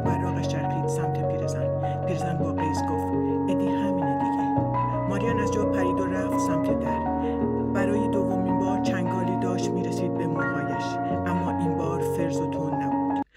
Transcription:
0.04 F#1 F#2 A#5
0.26 F#5
0.44 C#5
0.64 F#5
0.83 A#4
1.03 F#5
1.23 C#5
1.42 D#5
1.62 C#5
1.83 F#5
2.03 C#5
2.21 F#5
2.40 F#2 C#5
2.58 A#5
2.77 C#4 G#5
2.93 A#4
3.12 C#3 G#4
3.30 A#4
3.49 C#4 C#5
3.67 A#5
3.84 C#5
4.02 G#5
4.20 C#4 A#5
4.39 G#5
4.56 B1 C#5
4.74 B5
4.93 C#4 D#5
5.10 B4
5.28 F#2 A#4
5.45 B4
5.62 C#4 C#5
5.80 B5
5.98 C#5
6.15 D#5
6.32 C#4 B5
6.50 D#5
6.68 D#2 C#5
6.86 A#5
7.06 C#4 F#5
7.23 A#4
7.41 A#2 G#4
7.59 A#4
7.77 C#4 C#5
7.95 A#5
8.14 C#5
8.31 F#5
8.49 C#4 A#5
8.67 F#5
8.86 A#2 C#5
9.06 A#5
9.24 C#4 F5
9.43 A#4
9.62 F3 G#4
9.80 A#4
9.98 C#4 C#5
10.16 A#5
10.36 C#5 C#6 F6
10.42 A#6
10.54 F5
10.73 C#4 A#5
10.92 F5
11.11 F#2 C#5
11.30 A#5
11.47 C#4 G#5
11.66 A#4
11.83 C#3 G#4
12.00 A#4
12.19 C#4 C#5
12.36 A#5
12.55 C#5
12.72 G#5
12.91 C#4 A#5
13.10 G#5

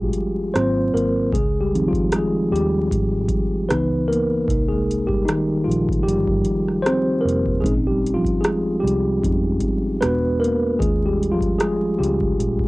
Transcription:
Already playing: A#1 F3 G3 G#3 C#4 F4 F#4 G4 G#4
0.13 closed hi-hat
0.54 G#1 F#3 A#3 C4 F4 C5, cross-stick, closed hi-hat
0.94 G#1 A#3 A#4, closed hi-hat
1.33 C#2 G#3 G#4, kick, closed hi-hat
1.61 G3 G4
1.74 D#3 F3 C4 D#4, closed hi-hat
1.88 F3 F4
1.93 kick, closed hi-hat
2.12 G#3 G#4, cross-stick, closed hi-hat
2.52 D#2 G3 G4
2.56 closed hi-hat
2.91 G#1, kick, closed hi-hat
3.29 kick, closed hi-hat
3.69 C#2 E3 B3 D#4 B4, cross-stick, closed hi-hat
4.08 A#3 A#4
4.13 closed hi-hat
4.48 C2 A#3 D#4, kick, closed hi-hat
4.69 G#3 G#4
4.91 closed hi-hat
5.07 G3 G4, kick
5.25 D#3 D#4, cross-stick, closed hi-hat
5.64 A#1 F3 F4
5.71 closed hi-hat
5.89 kick, closed hi-hat
6.03 G1 G3 G4
6.08 closed hi-hat
6.27 kick
6.45 closed hi-hat
6.68 cross-stick
6.82 C4 C5
6.86 cross-stick, closed hi-hat
7.21 F1 A#3 A#4
7.28 closed hi-hat
7.46 kick
7.60 G#3 C4 C#4 D#4 G#4, kick
7.65 A#1, closed hi-hat
7.87 G3 G4
8.06 closed hi-hat
8.14 F3 F4
8.25 kick, closed hi-hat
8.41 G#3 G#4, cross-stick, closed hi-hat
8.80 C2 G3 G4
8.87 closed hi-hat
9.22 F2 G#3 C4 C#4 D#4, kick, closed hi-hat
9.60 kick, closed hi-hat
10.01 E1 G#3 B3 D4 F#4 B4, cross-stick, closed hi-hat
10.40 A#3 A#4
10.44 closed hi-hat
10.79 D#2 G#3 C#4 F4 G#4, kick, closed hi-hat
11.06 G3 G4
11.23 closed hi-hat
11.31 F3 F4
11.41 kick, closed hi-hat
11.59 G#3 G#4, cross-stick, closed hi-hat
11.98 C#2 G3 G#3 C#4 F4 G4
12.03 closed hi-hat
12.21 kick
12.39 A#1, closed hi-hat
12.59 kick

